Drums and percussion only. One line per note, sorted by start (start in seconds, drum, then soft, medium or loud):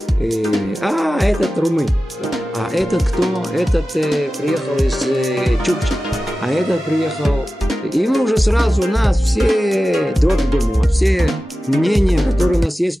0.00 shaker medium
0.09 kick loud
0.09 closed hi-hat medium
0.09 shaker soft
0.31 closed hi-hat loud
0.31 shaker loud
0.44 closed hi-hat medium
0.44 shaker medium
0.53 snare loud
0.53 closed hi-hat medium
0.53 shaker soft
0.75 closed hi-hat loud
0.75 shaker medium
0.89 shaker medium
0.98 closed hi-hat medium
0.98 shaker soft
1.21 kick loud
1.21 closed hi-hat loud
1.21 shaker loud
1.34 cross-stick medium
1.34 shaker medium
1.43 snare loud
1.43 closed hi-hat medium
1.43 shaker soft
1.56 closed hi-hat soft
1.65 closed hi-hat loud
1.65 shaker medium
1.78 closed hi-hat soft
1.78 shaker medium
1.88 kick loud
1.88 closed hi-hat medium
1.88 shaker soft
2.10 closed hi-hat loud
2.10 shaker medium
2.24 closed hi-hat medium
2.24 shaker soft
2.32 snare loud
2.32 closed hi-hat medium
2.32 shaker soft
2.55 closed hi-hat loud
2.55 shaker medium
2.69 shaker medium
2.77 closed hi-hat medium
2.77 shaker soft
3.00 kick loud
3.00 closed hi-hat loud
3.00 shaker medium
3.12 cross-stick medium
3.12 shaker soft
3.22 snare loud
3.22 closed hi-hat medium
3.22 shaker soft
3.36 closed hi-hat soft
3.44 closed hi-hat loud
3.44 shaker medium
3.57 closed hi-hat soft
3.57 shaker medium
3.67 kick loud
3.67 closed hi-hat medium
3.67 shaker soft
3.89 closed hi-hat loud
3.89 shaker medium
4.02 closed hi-hat medium
4.02 shaker soft
4.12 snare loud
4.12 closed hi-hat medium
4.12 shaker soft
4.34 closed hi-hat loud
4.34 shaker medium
4.47 shaker soft
4.56 closed hi-hat medium
4.56 shaker soft
4.79 kick medium
4.79 closed hi-hat loud
4.79 shaker medium
4.92 cross-stick medium
4.92 shaker soft
5.01 snare loud
5.01 closed hi-hat medium
5.01 shaker soft
5.15 closed hi-hat soft
5.24 closed hi-hat loud
5.24 shaker loud
5.37 closed hi-hat soft
5.37 shaker soft
5.45 kick loud
5.45 closed hi-hat medium
5.45 shaker soft
5.68 closed hi-hat loud
5.68 shaker medium
5.81 kick medium
5.81 cross-stick soft
5.81 closed hi-hat medium
5.81 shaker soft
5.91 snare loud
5.91 closed hi-hat medium
5.91 shaker soft
6.13 closed hi-hat loud
6.13 shaker medium
6.27 shaker medium
7.25 kick loud
7.25 closed hi-hat medium
7.25 shaker soft
7.47 closed hi-hat loud
7.47 shaker medium
7.61 closed hi-hat medium
7.61 shaker medium
7.70 snare loud
7.70 closed hi-hat medium
7.70 shaker soft
7.92 closed hi-hat loud
7.92 shaker medium
8.05 shaker soft
8.14 closed hi-hat medium
8.14 shaker soft
8.37 kick loud
8.37 closed hi-hat loud
8.37 shaker medium
8.51 cross-stick medium
8.51 shaker medium
8.59 snare loud
8.59 closed hi-hat medium
8.59 shaker soft
8.73 closed hi-hat soft
8.82 closed hi-hat loud
8.82 shaker medium
8.95 closed hi-hat soft
8.95 shaker medium
9.04 kick loud
9.04 closed hi-hat medium
9.04 shaker soft
9.26 closed hi-hat loud
9.26 shaker medium
9.40 closed hi-hat medium
9.40 shaker medium
9.49 snare loud
9.49 closed hi-hat medium
9.49 shaker soft
9.71 closed hi-hat medium
9.71 shaker medium
9.85 shaker medium
9.94 closed hi-hat medium
9.94 shaker soft
10.16 kick loud
10.16 closed hi-hat loud
10.16 shaker medium
10.30 cross-stick medium
10.30 shaker medium
10.38 snare loud
10.38 closed hi-hat medium
10.38 shaker soft
10.52 closed hi-hat soft
10.61 closed hi-hat loud
10.61 shaker loud
10.74 closed hi-hat soft
10.74 shaker medium
10.83 kick loud
10.83 closed hi-hat medium
10.83 shaker soft
11.06 closed hi-hat loud
11.06 shaker medium
11.19 closed hi-hat medium
11.19 shaker medium
11.28 snare loud
11.28 closed hi-hat medium
11.28 shaker soft
11.50 closed hi-hat medium
11.50 shaker loud
11.64 shaker medium
11.72 closed hi-hat medium
11.72 shaker soft
11.95 kick loud
11.95 closed hi-hat loud
11.95 shaker loud
12.09 cross-stick medium
12.09 shaker medium
12.17 snare loud
12.17 closed hi-hat medium
12.17 shaker soft
12.31 closed hi-hat soft
12.40 closed hi-hat medium
12.40 shaker medium
12.53 closed hi-hat soft
12.53 shaker medium
12.62 kick loud
12.62 closed hi-hat medium
12.62 shaker soft